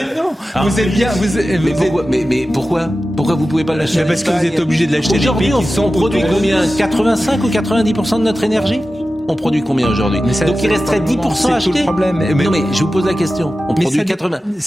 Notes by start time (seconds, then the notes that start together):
0.55 C2
0.95 A#3
1.33 D#4
1.70 D5
2.09 D#4
2.48 A#3
2.86 G2
3.23 A#3
3.59 D#4
3.95 D5
4.31 D#4
4.68 A#3
5.04 C2
5.40 G2
5.77 D#4
6.13 D5
6.52 D#4
6.92 A#3
7.32 G2
7.74 A#3
8.16 D#4
8.56 D5
9.00 D#4
9.44 A#3
9.83 C2 D6
10.14 D#5
10.23 G3
10.42 D5
10.62 D#4
10.71 D6
11.01 D#5
11.30 G5
11.40 D#4
11.60 G4
11.78 G3
11.88 D6
12.17 G2 D#5
12.46 D6
12.55 G3
12.75 C6
12.93 D#4
13.03 D6
13.31 D#5
13.59 G5
13.69 D#4